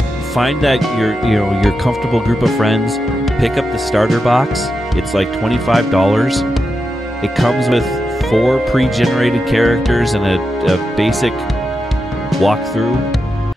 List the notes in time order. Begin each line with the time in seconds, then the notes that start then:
0.00 G#2 F#3 A#3 F4 F5, kick, floor tom, crash
0.61 floor tom
0.81 D#4 F#4, snare
1.23 F5, floor tom
1.64 D#4 A#4, kick, floor tom
2.25 floor tom
2.46 C#4 G#4, snare
2.87 C#4
3.08 floor tom
3.27 G#3 D#4 F#4 A#4 F5, kick, floor tom
4.10 D#4, snare
4.51 F5, floor tom
4.92 D#4, kick, floor tom
5.53 floor tom
5.74 C#4, snare
6.15 C#4
6.36 floor tom
6.55 G#2 C#4 F4 C5, kick, floor tom
7.38 D#4 G#4, snare
7.80 F4, floor tom
8.21 D#4 C5, kick, floor tom
8.83 A#4, floor tom
9.03 C#4 A#4, snare
9.44 C#4
9.65 floor tom
9.85 G#3 C#4 D#4 F4 G#4, kick, floor tom
10.68 D#4, snare
11.09 F4, floor tom
11.50 D#4, kick, floor tom
11.91 kick
12.12 floor tom
12.32 C#4, snare
12.73 C#4
12.94 floor tom
13.14 G#1 F#3 A#3 F4, kick, floor tom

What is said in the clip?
find that your you know your comfortable group of friends. Pick up the starter box. It's like twenty five dollars. It comes with four pre generated characters and a, a basic walkthrough.